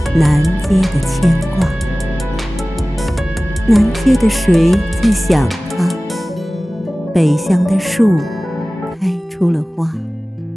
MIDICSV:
0, 0, Header, 1, 7, 480
1, 0, Start_track
1, 0, Key_signature, 3, "minor"
1, 0, Tempo, 389610
1, 70, Time_signature, 4, 2, 24, 8
1, 11026, End_track
2, 0, Start_track
2, 0, Title_t, "Grand piano"
2, 0, Program_c, 0, 0
2, 67, Note_on_c, 0, 73, 102
2, 745, Note_off_c, 0, 73, 0
2, 785, Note_on_c, 0, 74, 82
2, 969, Note_off_c, 0, 74, 0
2, 1029, Note_on_c, 0, 73, 85
2, 1212, Note_off_c, 0, 73, 0
2, 1269, Note_on_c, 0, 71, 87
2, 1451, Note_off_c, 0, 71, 0
2, 1512, Note_on_c, 0, 73, 84
2, 1693, Note_off_c, 0, 73, 0
2, 1750, Note_on_c, 0, 74, 82
2, 1932, Note_off_c, 0, 74, 0
2, 1992, Note_on_c, 0, 73, 98
2, 2668, Note_off_c, 0, 73, 0
2, 2711, Note_on_c, 0, 71, 77
2, 2892, Note_off_c, 0, 71, 0
2, 3191, Note_on_c, 0, 69, 87
2, 3642, Note_off_c, 0, 69, 0
2, 3668, Note_on_c, 0, 71, 81
2, 3851, Note_off_c, 0, 71, 0
2, 3917, Note_on_c, 0, 73, 103
2, 4590, Note_off_c, 0, 73, 0
2, 4627, Note_on_c, 0, 74, 78
2, 4810, Note_off_c, 0, 74, 0
2, 4870, Note_on_c, 0, 73, 93
2, 5052, Note_off_c, 0, 73, 0
2, 5108, Note_on_c, 0, 71, 75
2, 5291, Note_off_c, 0, 71, 0
2, 5356, Note_on_c, 0, 73, 83
2, 5536, Note_off_c, 0, 73, 0
2, 5595, Note_on_c, 0, 74, 88
2, 5775, Note_off_c, 0, 74, 0
2, 5828, Note_on_c, 0, 73, 117
2, 6506, Note_off_c, 0, 73, 0
2, 6551, Note_on_c, 0, 71, 73
2, 6732, Note_off_c, 0, 71, 0
2, 7033, Note_on_c, 0, 69, 89
2, 7483, Note_off_c, 0, 69, 0
2, 7513, Note_on_c, 0, 71, 79
2, 7694, Note_off_c, 0, 71, 0
2, 7748, Note_on_c, 0, 73, 94
2, 8426, Note_off_c, 0, 73, 0
2, 8465, Note_on_c, 0, 74, 77
2, 8649, Note_off_c, 0, 74, 0
2, 8710, Note_on_c, 0, 73, 81
2, 8892, Note_off_c, 0, 73, 0
2, 8949, Note_on_c, 0, 71, 84
2, 9132, Note_off_c, 0, 71, 0
2, 9191, Note_on_c, 0, 73, 76
2, 9373, Note_off_c, 0, 73, 0
2, 9429, Note_on_c, 0, 74, 76
2, 9612, Note_off_c, 0, 74, 0
2, 9671, Note_on_c, 0, 73, 95
2, 10348, Note_off_c, 0, 73, 0
2, 10391, Note_on_c, 0, 71, 69
2, 10573, Note_off_c, 0, 71, 0
2, 10869, Note_on_c, 0, 69, 83
2, 11026, Note_off_c, 0, 69, 0
2, 11026, End_track
3, 0, Start_track
3, 0, Title_t, "String section"
3, 0, Program_c, 1, 48
3, 0, Note_on_c, 1, 54, 80
3, 0, Note_on_c, 1, 69, 90
3, 70, Note_on_c, 1, 64, 73
3, 3860, Note_off_c, 1, 69, 0
3, 3872, Note_off_c, 1, 64, 0
3, 3909, Note_on_c, 1, 64, 71
3, 3909, Note_on_c, 1, 69, 86
3, 7700, Note_off_c, 1, 54, 0
3, 7711, Note_off_c, 1, 64, 0
3, 7711, Note_off_c, 1, 69, 0
3, 7749, Note_on_c, 1, 54, 76
3, 7749, Note_on_c, 1, 69, 81
3, 7750, Note_on_c, 1, 64, 66
3, 11026, Note_off_c, 1, 54, 0
3, 11026, Note_off_c, 1, 64, 0
3, 11026, Note_off_c, 1, 69, 0
3, 11026, End_track
4, 0, Start_track
4, 0, Title_t, "Tine electric piano"
4, 0, Program_c, 2, 4
4, 0, Control_c, 2, 64, 127
4, 72, Note_on_c, 2, 52, 93
4, 85, Control_c, 2, 64, 0
4, 284, Control_c, 2, 64, 127
4, 313, Note_on_c, 2, 54, 85
4, 549, Note_on_c, 2, 57, 87
4, 791, Note_on_c, 2, 61, 89
4, 1254, Note_off_c, 2, 61, 0
4, 1269, Note_on_c, 2, 61, 75
4, 1271, Note_off_c, 2, 52, 0
4, 1496, Note_off_c, 2, 57, 0
4, 1511, Note_off_c, 2, 54, 0
4, 1511, Note_on_c, 2, 57, 93
4, 1752, Note_on_c, 2, 54, 78
4, 1990, Note_on_c, 2, 52, 105
4, 2212, Note_off_c, 2, 54, 0
4, 2227, Note_on_c, 2, 54, 91
4, 2455, Note_off_c, 2, 57, 0
4, 2469, Note_off_c, 2, 61, 0
4, 2470, Note_on_c, 2, 57, 90
4, 2716, Note_on_c, 2, 61, 85
4, 3176, Note_off_c, 2, 61, 0
4, 3190, Note_off_c, 2, 52, 0
4, 3190, Note_on_c, 2, 61, 85
4, 3418, Note_off_c, 2, 57, 0
4, 3428, Note_off_c, 2, 54, 0
4, 3433, Note_on_c, 2, 57, 89
4, 3667, Note_on_c, 2, 54, 85
4, 3907, Note_on_c, 2, 52, 96
4, 3908, Note_off_c, 2, 54, 0
4, 3910, Note_off_c, 2, 61, 0
4, 3911, Note_off_c, 2, 57, 0
4, 3923, Control_c, 2, 64, 0
4, 4123, Control_c, 2, 64, 127
4, 4150, Note_on_c, 2, 54, 81
4, 4390, Note_on_c, 2, 57, 93
4, 4629, Note_on_c, 2, 61, 88
4, 5096, Note_off_c, 2, 61, 0
4, 5108, Note_off_c, 2, 52, 0
4, 5111, Note_on_c, 2, 61, 86
4, 5337, Note_off_c, 2, 57, 0
4, 5350, Note_off_c, 2, 54, 0
4, 5351, Note_on_c, 2, 57, 80
4, 5590, Note_on_c, 2, 54, 81
4, 5833, Note_on_c, 2, 52, 106
4, 6054, Note_off_c, 2, 54, 0
4, 6068, Note_on_c, 2, 54, 83
4, 6296, Note_off_c, 2, 57, 0
4, 6310, Note_off_c, 2, 61, 0
4, 6311, Note_on_c, 2, 57, 88
4, 6548, Note_on_c, 2, 61, 86
4, 7015, Note_off_c, 2, 61, 0
4, 7030, Note_on_c, 2, 61, 89
4, 7032, Note_off_c, 2, 52, 0
4, 7254, Note_off_c, 2, 57, 0
4, 7269, Note_off_c, 2, 54, 0
4, 7269, Note_on_c, 2, 57, 92
4, 7510, Note_on_c, 2, 54, 84
4, 7750, Note_off_c, 2, 54, 0
4, 7750, Note_off_c, 2, 57, 0
4, 7750, Note_off_c, 2, 61, 0
4, 7751, Note_on_c, 2, 52, 86
4, 7765, Control_c, 2, 64, 0
4, 7992, Note_on_c, 2, 54, 81
4, 8015, Control_c, 2, 64, 127
4, 8229, Note_on_c, 2, 57, 84
4, 8472, Note_on_c, 2, 61, 85
4, 8935, Note_off_c, 2, 61, 0
4, 8950, Note_on_c, 2, 61, 73
4, 8951, Note_off_c, 2, 52, 0
4, 9175, Note_off_c, 2, 57, 0
4, 9190, Note_on_c, 2, 57, 85
4, 9191, Note_off_c, 2, 54, 0
4, 9432, Note_on_c, 2, 54, 77
4, 9670, Note_on_c, 2, 52, 100
4, 9893, Note_off_c, 2, 54, 0
4, 9907, Note_on_c, 2, 54, 84
4, 10136, Note_off_c, 2, 57, 0
4, 10150, Note_off_c, 2, 61, 0
4, 10151, Note_on_c, 2, 57, 85
4, 10394, Note_on_c, 2, 61, 82
4, 10856, Note_off_c, 2, 61, 0
4, 10870, Note_off_c, 2, 52, 0
4, 10871, Note_on_c, 2, 61, 83
4, 11026, Note_off_c, 2, 54, 0
4, 11026, Note_off_c, 2, 57, 0
4, 11026, Note_off_c, 2, 61, 0
4, 11026, End_track
5, 0, Start_track
5, 0, Title_t, "Analog polysynth"
5, 0, Program_c, 3, 90
5, 790, Note_on_c, 3, 45, 101
5, 790, Note_on_c, 3, 49, 92
5, 790, Note_on_c, 3, 52, 105
5, 1246, Note_off_c, 3, 45, 0
5, 1246, Note_off_c, 3, 49, 0
5, 1246, Note_off_c, 3, 52, 0
5, 4629, Note_on_c, 3, 45, 93
5, 4629, Note_on_c, 3, 49, 96
5, 4629, Note_on_c, 3, 52, 115
5, 5086, Note_off_c, 3, 45, 0
5, 5086, Note_off_c, 3, 49, 0
5, 5086, Note_off_c, 3, 52, 0
5, 11026, End_track
6, 0, Start_track
6, 0, Title_t, "808-style bass"
6, 0, Program_c, 4, 38
6, 71, Note_on_c, 4, 30, 117
6, 301, Note_off_c, 4, 30, 0
6, 310, Note_on_c, 4, 30, 108
6, 541, Note_off_c, 4, 30, 0
6, 549, Note_on_c, 4, 30, 109
6, 780, Note_off_c, 4, 30, 0
6, 791, Note_on_c, 4, 30, 111
6, 1749, Note_on_c, 4, 31, 101
6, 1767, Note_off_c, 4, 30, 0
6, 1877, Note_on_c, 4, 30, 101
6, 1896, Note_off_c, 4, 31, 0
6, 1984, Note_off_c, 4, 30, 0
6, 1990, Note_on_c, 4, 30, 111
6, 2220, Note_off_c, 4, 30, 0
6, 2229, Note_on_c, 4, 30, 107
6, 3382, Note_off_c, 4, 30, 0
6, 3431, Note_on_c, 4, 30, 109
6, 3783, Note_off_c, 4, 30, 0
6, 3797, Note_on_c, 4, 30, 102
6, 3903, Note_off_c, 4, 30, 0
6, 3910, Note_on_c, 4, 30, 114
6, 4141, Note_off_c, 4, 30, 0
6, 4150, Note_on_c, 4, 30, 107
6, 4381, Note_off_c, 4, 30, 0
6, 4392, Note_on_c, 4, 30, 110
6, 4621, Note_off_c, 4, 30, 0
6, 4631, Note_on_c, 4, 30, 111
6, 5782, Note_off_c, 4, 30, 0
6, 5830, Note_on_c, 4, 30, 112
6, 6061, Note_off_c, 4, 30, 0
6, 6071, Note_on_c, 4, 30, 111
6, 6677, Note_on_c, 4, 42, 103
6, 6695, Note_off_c, 4, 30, 0
6, 6790, Note_off_c, 4, 42, 0
6, 11026, End_track
7, 0, Start_track
7, 0, Title_t, "Drums"
7, 71, Note_on_c, 9, 36, 117
7, 71, Note_on_c, 9, 42, 81
7, 194, Note_off_c, 9, 36, 0
7, 195, Note_off_c, 9, 42, 0
7, 310, Note_on_c, 9, 36, 100
7, 311, Note_on_c, 9, 42, 84
7, 434, Note_off_c, 9, 36, 0
7, 435, Note_off_c, 9, 42, 0
7, 550, Note_on_c, 9, 42, 82
7, 673, Note_off_c, 9, 42, 0
7, 789, Note_on_c, 9, 42, 89
7, 791, Note_on_c, 9, 36, 102
7, 912, Note_off_c, 9, 42, 0
7, 915, Note_off_c, 9, 36, 0
7, 1029, Note_on_c, 9, 38, 120
7, 1031, Note_on_c, 9, 42, 85
7, 1042, Note_on_c, 9, 39, 94
7, 1153, Note_off_c, 9, 38, 0
7, 1154, Note_off_c, 9, 42, 0
7, 1166, Note_off_c, 9, 39, 0
7, 1267, Note_on_c, 9, 42, 80
7, 1390, Note_off_c, 9, 42, 0
7, 1511, Note_on_c, 9, 42, 90
7, 1634, Note_off_c, 9, 42, 0
7, 1754, Note_on_c, 9, 42, 71
7, 1877, Note_off_c, 9, 42, 0
7, 1990, Note_on_c, 9, 36, 117
7, 1991, Note_on_c, 9, 42, 84
7, 2113, Note_off_c, 9, 36, 0
7, 2114, Note_off_c, 9, 42, 0
7, 2230, Note_on_c, 9, 42, 88
7, 2353, Note_off_c, 9, 42, 0
7, 2469, Note_on_c, 9, 42, 80
7, 2592, Note_off_c, 9, 42, 0
7, 2710, Note_on_c, 9, 42, 90
7, 2833, Note_off_c, 9, 42, 0
7, 2949, Note_on_c, 9, 38, 121
7, 2950, Note_on_c, 9, 42, 83
7, 2962, Note_on_c, 9, 39, 96
7, 3072, Note_off_c, 9, 38, 0
7, 3073, Note_off_c, 9, 42, 0
7, 3085, Note_off_c, 9, 39, 0
7, 3188, Note_on_c, 9, 42, 80
7, 3311, Note_off_c, 9, 42, 0
7, 3431, Note_on_c, 9, 42, 87
7, 3554, Note_off_c, 9, 42, 0
7, 3675, Note_on_c, 9, 46, 79
7, 3798, Note_off_c, 9, 46, 0
7, 3798, Note_on_c, 9, 36, 98
7, 3911, Note_off_c, 9, 36, 0
7, 3911, Note_on_c, 9, 36, 118
7, 3911, Note_on_c, 9, 42, 84
7, 4034, Note_off_c, 9, 36, 0
7, 4035, Note_off_c, 9, 42, 0
7, 4150, Note_on_c, 9, 36, 94
7, 4152, Note_on_c, 9, 42, 84
7, 4273, Note_off_c, 9, 36, 0
7, 4275, Note_off_c, 9, 42, 0
7, 4389, Note_on_c, 9, 42, 81
7, 4512, Note_off_c, 9, 42, 0
7, 4629, Note_on_c, 9, 42, 85
7, 4631, Note_on_c, 9, 36, 99
7, 4752, Note_off_c, 9, 42, 0
7, 4754, Note_off_c, 9, 36, 0
7, 4869, Note_on_c, 9, 38, 116
7, 4870, Note_on_c, 9, 42, 85
7, 4882, Note_on_c, 9, 39, 95
7, 4992, Note_off_c, 9, 38, 0
7, 4993, Note_off_c, 9, 42, 0
7, 5005, Note_off_c, 9, 39, 0
7, 5107, Note_on_c, 9, 42, 76
7, 5231, Note_off_c, 9, 42, 0
7, 5352, Note_on_c, 9, 42, 88
7, 5475, Note_off_c, 9, 42, 0
7, 5594, Note_on_c, 9, 42, 71
7, 5718, Note_off_c, 9, 42, 0
7, 5830, Note_on_c, 9, 36, 115
7, 5830, Note_on_c, 9, 42, 83
7, 5953, Note_off_c, 9, 36, 0
7, 5953, Note_off_c, 9, 42, 0
7, 6071, Note_on_c, 9, 42, 83
7, 6194, Note_off_c, 9, 42, 0
7, 6197, Note_on_c, 9, 38, 66
7, 6309, Note_on_c, 9, 42, 82
7, 6321, Note_off_c, 9, 38, 0
7, 6432, Note_off_c, 9, 42, 0
7, 6549, Note_on_c, 9, 42, 87
7, 6672, Note_off_c, 9, 42, 0
7, 6789, Note_on_c, 9, 38, 121
7, 6791, Note_on_c, 9, 42, 84
7, 6802, Note_on_c, 9, 39, 94
7, 6913, Note_off_c, 9, 38, 0
7, 6914, Note_off_c, 9, 42, 0
7, 6926, Note_off_c, 9, 39, 0
7, 7027, Note_on_c, 9, 42, 76
7, 7150, Note_off_c, 9, 42, 0
7, 7271, Note_on_c, 9, 42, 92
7, 7395, Note_off_c, 9, 42, 0
7, 7514, Note_on_c, 9, 46, 79
7, 7637, Note_off_c, 9, 46, 0
7, 11026, End_track
0, 0, End_of_file